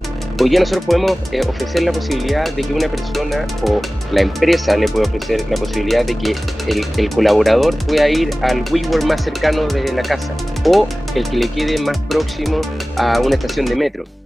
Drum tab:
HH |x-----x-----x-----x-----x--x--x-----x-----x-----|x-----x-----x-----x-----x--x--x-----x-----x-----|x-----x-----x-----x-----x--x--x-----x-----x-----|x-----x-----x-----x-----x--x--x-----x-----x-----|
SD |------------o-----------------------o-----------|------------o-----------------------o-----------|------------o-----------------------o-----------|------------o-----------------------o-----------|
BD |------------------------------o--------o--------|o-----------------------------o-----------------|------------------------------o--------o--------|o-----------------------------o-----------------|

HH |x--x--x-----x--x--x-----x--x--x-----x-----x-----|x-----x-----x-----x-----x--x--x-----x-----x-----|x-----x-----x-----x-----x--x--x-----x-----x-----|x-----x-----x-----x-----x--x--x-----x-----x-----|
SD |------------o-----------o---o---o---o---o---o---|------------o--------------------o--o-----o-----|------------o-----o--o--------------o--o--------|------------o--------------------o--o-----o-----|
BD |------------------------------o--------o--------|o-----------------------------o-----------------|------------------------------o--------o--------|o-----------------------------o-----------------|

HH |x-----x-----x-----x-----x--x--x-----x-----x-----|x-----x-----x-----x-----x--x--x-----x-----x-----|
SD |------------o-----o--o--------------o--o--------|------------o--------------------o--o-----o-----|
BD |------------------------------o--------o--------|o-----------------------------o-----------------|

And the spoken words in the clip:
Hoy día nosotros podemos eh, ofrecer la posibilidad de que una persona o la empresa le puede ofrecer la posibilidad de que el, colaborador pueda ir al WeWork más cercano de la casa o el que le quede más próximo a una estación de metro.